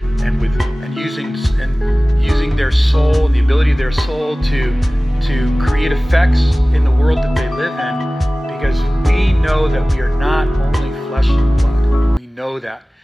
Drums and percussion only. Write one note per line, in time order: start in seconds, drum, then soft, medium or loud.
0.18 shaker soft
0.60 kick loud
0.60 cross-stick medium
0.60 shaker medium
1.44 kick loud
1.44 shaker medium
2.29 kick loud
2.29 shaker medium
2.51 mid tom medium
2.71 shaker soft
3.13 kick loud
3.13 shaker medium
3.98 kick loud
3.98 cross-stick medium
3.98 shaker medium
4.82 kick loud
4.82 shaker medium
5.67 kick loud
5.67 shaker soft
6.10 shaker soft
6.51 kick loud
6.51 shaker soft
7.36 kick loud
7.36 cross-stick medium
7.36 shaker medium
8.20 kick loud
8.20 shaker soft
9.05 kick loud
9.05 shaker soft
9.27 mid tom medium
9.48 shaker soft
9.89 kick loud
9.89 shaker soft
10.74 kick loud
10.74 cross-stick medium
10.74 shaker medium
11.58 kick loud
11.58 shaker medium